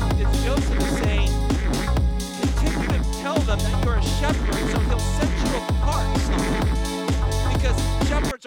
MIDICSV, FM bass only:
0, 0, Header, 1, 2, 480
1, 0, Start_track
1, 0, Tempo, 465116
1, 1070, Time_signature, 4, 2, 24, 8
1, 8578, End_track
2, 0, Start_track
2, 0, Title_t, "FM bass"
2, 0, Program_c, 0, 39
2, 11, Note_on_c, 0, 32, 99
2, 228, Note_off_c, 0, 32, 0
2, 251, Note_on_c, 0, 32, 102
2, 575, Note_off_c, 0, 32, 0
2, 1211, Note_on_c, 0, 32, 101
2, 1535, Note_off_c, 0, 32, 0
2, 1931, Note_on_c, 0, 35, 95
2, 2148, Note_off_c, 0, 35, 0
2, 2651, Note_on_c, 0, 32, 96
2, 2734, Note_off_c, 0, 32, 0
2, 3611, Note_on_c, 0, 30, 96
2, 3828, Note_off_c, 0, 30, 0
2, 3850, Note_on_c, 0, 30, 96
2, 4068, Note_off_c, 0, 30, 0
2, 4090, Note_on_c, 0, 30, 100
2, 4414, Note_off_c, 0, 30, 0
2, 5051, Note_on_c, 0, 30, 100
2, 5374, Note_off_c, 0, 30, 0
2, 6011, Note_on_c, 0, 30, 99
2, 6335, Note_off_c, 0, 30, 0
2, 7450, Note_on_c, 0, 30, 98
2, 7668, Note_off_c, 0, 30, 0
2, 7691, Note_on_c, 0, 30, 100
2, 7908, Note_off_c, 0, 30, 0
2, 7931, Note_on_c, 0, 30, 103
2, 8254, Note_off_c, 0, 30, 0
2, 8578, End_track
0, 0, End_of_file